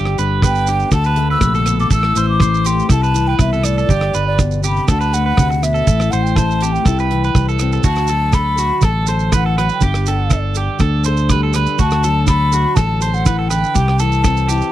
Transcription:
Already playing: G1 G2 G3 G4
0.05 cross-stick
0.18 G1 D3 B4, closed hi-hat, shekere
0.42 B3 B4 G5, kick, cross-stick, shekere
0.56 shekere
0.67 D4 G4, closed hi-hat, shekere
0.80 shekere
0.91 D2 D3 F#4 A4 A5, kick, cross-stick, shekere
1.04 B4, shekere
1.16 A3, closed hi-hat
1.30 B4 E6
1.41 A#1 C3, kick, cross-stick, shekere
1.55 A4, shekere
1.66 B2, cross-stick, closed hi-hat, shekere
1.80 A4 D6, shekere
1.91 A1 A2 E4 A4 E6, kick, shekere
2.03 cross-stick
2.15 A1 E3 C5, closed hi-hat, shekere
2.29 D6
2.40 A3 C5, kick, cross-stick, shekere
2.54 shekere
2.65 C4 G4 C6, closed hi-hat, shekere
2.79 shekere
2.89 C2 C3 E4 A4 A5, kick, cross-stick, shekere
3.03 B4, shekere
3.14 E3, closed hi-hat, shekere
3.27 B4 G5
3.39 C2 B2 E5, kick, cross-stick, shekere
3.53 A4, shekere
3.63 A2 D5, cross-stick, closed hi-hat, shekere
3.78 A4, shekere
3.89 G1 G2 G4, kick, shekere
4.01 cross-stick
4.13 G1 D3 B4, closed hi-hat, shekere
4.28 D5
4.39 B2, kick, cross-stick, shekere
4.51 shekere
4.63 C3 G4 B5, closed hi-hat, shekere
4.77 shekere
4.88 D2 D3 A3 D4 F#4 A4 A5, kick, cross-stick, shekere
5.01 B4, shekere
5.13 A3 F#5, closed hi-hat, shekere
5.26 B4
5.37 D2 C3, kick, cross-stick, shekere
5.50 muted clean electric guitar stroke, shekere
5.62 B2 E5, cross-stick, closed hi-hat, shekere
5.74 A4, shekere
5.87 A1 A2 E4 A4, kick, shekere
6.00 cross-stick, shekere
6.11 A1 C5 F#5, closed hi-hat, shekere
6.23 G5, shekere
6.36 A3 C5 A5, kick, cross-stick, shekere
6.51 shekere
6.60 C4 G4, closed hi-hat, shekere
6.73 G5, shekere
6.85 C2 C3 E4 A4, kick, cross-stick, shekere
6.99 B4, shekere
7.11 E3, closed hi-hat
7.24 B4, shekere
7.35 C2 G3, kick, cross-stick, shekere
7.49 A4, shekere
7.59 C4, cross-stick, closed hi-hat, shekere
7.72 A4, shekere
7.83 D2 D3 F#4 A5, kick, crash, shekere
7.96 cross-stick, shekere
8.07 F#3 A4, closed hi-hat, shekere
8.33 A4 B5, kick, cross-stick, shekere
8.58 F#4 A4, closed hi-hat, shekere
8.81 A1 A4 A5, kick, cross-stick, shekere
9.07 A4 C5, closed hi-hat, shekere
9.19 shekere
9.32 E3 B4 F#5, kick, cross-stick, shekere
9.46 A4
9.58 F#3 B4, cross-stick, closed hi-hat
9.69 G5, shekere
9.81 G1 G2 G4, kick, shekere
9.94 cross-stick, shekere
10.06 D3 A4, closed hi-hat, shekere
10.30 D4 A4, kick, cross-stick, shekere
10.55 G4 A4, closed hi-hat, shekere
10.79 D2 D4 A4, kick, cross-stick, shekere
11.04 A4 C5, closed hi-hat, shekere
11.17 shekere
11.29 G3 B4, kick, cross-stick, shekere
11.43 A4
11.53 D3 B4, cross-stick, closed hi-hat, shekere
11.66 shekere
11.79 D2 D3 F#4 A5, kick, shekere
11.91 cross-stick, shekere
12.03 F#3 A4, closed hi-hat, shekere
12.27 A4 B5, kick, cross-stick, shekere
12.52 F#4 A4, closed hi-hat, shekere
12.75 A1 A4 A5, kick, cross-stick, shekere
13.01 A4 C5, closed hi-hat, shekere
13.14 F#5, shekere
13.26 E3 B4, kick, cross-stick, shekere
13.39 A4
13.48 B4 G5, cross-stick, closed hi-hat, shekere
13.53 D3
13.64 shekere
13.75 C2 C3 G4, kick, shekere
13.88 cross-stick
13.99 E3 A4 A5, closed hi-hat, shekere
14.12 shekere
14.24 C4 A4, kick, cross-stick, shekere
14.37 shekere
14.48 E4 G4, closed hi-hat, shekere
14.61 shekere

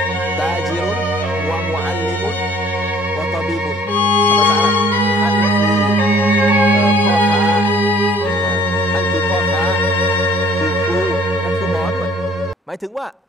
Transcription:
Already playing: F#2 A#4 C#5 A#5
0.14 F#5
0.70 D#5
1.22 C#5 E5
1.77 A#4 F#5
2.32 C#5
3.89 G#2 G#4 C#6
4.41 A#4
4.92 G#4 B4 B5
5.45 D#5
5.99 C#5 A#5
6.52 G#5
7.08 B4
7.65 G#4 B5
8.26 F#2 A#4 C#5 A#5

